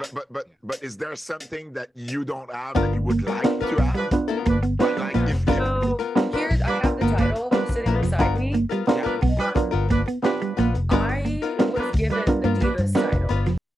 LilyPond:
<<
  \new Staff \with { instrumentName = "Hollow-body jazz guitar" } { \time 4/4 \key g \mixolydian \tempo 4 = 88 r1 | <b f' ais'>16 r8 <b f' ais'>16 r16 <b f' ais'>16 r8. <b f' ais'>16 r4 <b f' b'>16 r16 | <b f' ais'>16 r8 <b f' ais'>16 r16 <b f' ais'>16 r8. <b f' ais'>16 r4 <b f' b'>16 r16 | <b f' ais'>16 r8 <b f' ais'>16 r16 <b f' ais'>16 r8. <b f' ais'>16 r4 <b f' b'>16 r16 |
<b f' ais'>16 r8 <b f' ais'>16 r16 <b f' ais'>16 r8. <b f' ais'>16 r4 <b f' b'>16 r16 | }
  \new Staff \with { instrumentName = "Clav" } { \time 4/4 \key g \mixolydian r1 | <b d' f' ais'>8 r8 <b d' f' ais'>8 r8 <b d' f' b'>8 r8 <b d' f' b'>8 r8 | <b d' f' b'>8 r8 <b d' f' ais'>8 r8 <b d' f' ais'>8 r8 <b d' f' ais'>8 r8 | <b d' f' ais'>8 r8 <b d' f' ais'>8 r8 <b d' f' ais'>8 r8 <b d' f' g'>8 r8 |
<b d' f' b'>8 r8 <b d' f' ais'>8 r8 <b d' f' ais'>8 r8 <b d' f' ais'>8 r8 | }
  \new Staff \with { instrumentName = "Horn section" } { \time 4/4 \key g \mixolydian r1 | r4 r16 <f d' b'>16 r16 <f d' b'>16 r8 <f d' b'>16 r16 <f d' b'>8. r16 | r4 r16 <f d' b'>16 r16 <f d' b'>16 r8 <f d' b'>16 r16 <f d' b'>8. r16 | r4 r16 <f d' b'>16 r16 <f d' b'>16 r8 <f d' b'>16 r16 <f d' b'>8. r16 |
r4 r16 <f d' b'>16 r16 <f d' b'>16 r8 <f d' b'>16 r16 <f d' b'>8. r16 | }
  \new Staff \with { instrumentName = "Clean electric guitar" } { \clef bass \time 4/4 \key g \mixolydian r1 | r8 ais16 g16 r8 b16 g16 r8 ais16 b16 r16 g16 ais16 r16 | g16 r16 ais16 r16 g16 r8 g16 r16 ais16 ais16 r16 g16 r8 f16 | r8 ais16 g16 r8 b16 g16 r8 ais16 b16 r16 g16 ais16 r16 |
g16 r16 ais16 r16 g16 r8 g16 r16 ais16 ais16 r16 g16 r8 f16 | }
  \new Staff \with { instrumentName = "Fingered electric bass" } { \clef bass \time 4/4 \key g \mixolydian r1 | g,,8. r8. b,,16 r8. g,,8 r8 ais,,16 f,,16 | g,,8. r8. b,,16 r8 g,,8 r8. ais,,16 f,,16 | g,,8. r8. b,,16 r8 g,,8 r8. ais,,16 f,,16 |
g,,8. r8. d,16 r8 g,16 r16 g,16 r16 f,,16 g,,16 f,,16 | }
  \new DrumStaff \with { instrumentName = "Drums" } \drummode { \time 4/4 hh4 hh4 hh4 hh4 | <hh bd>8 hh16 hh16 <hh sn>16 hh16 <hho bd>16 hh16 <hh bd>16 hh16 <hh bd>16 hh16 <hh sn>16 hh16 hh16 <hh sn>16 | <hh bd>16 hh16 hh16 hh16 <hh sn>16 hh16 <hho bd>16 hh16 <hh bd>16 hh16 <hh bd>16 hh16 <hh sn>16 <hh bd>16 hh16 <hh sn>16 | <hh bd>16 hh16 hh16 hh16 <hh sn>16 hh16 <hho bd>16 hh16 <hh bd>8 <hh bd>16 hh16 <hh sn>16 hh16 hh16 hh16 |
<hh bd>16 hh16 hh16 hh16 <hh sn>16 hh16 <hho bd>16 hh16 <hh bd>16 hh16 <hh bd>16 hh16 <hh sn>16 <hh bd>16 hh16 <hh sn>16 | }
>>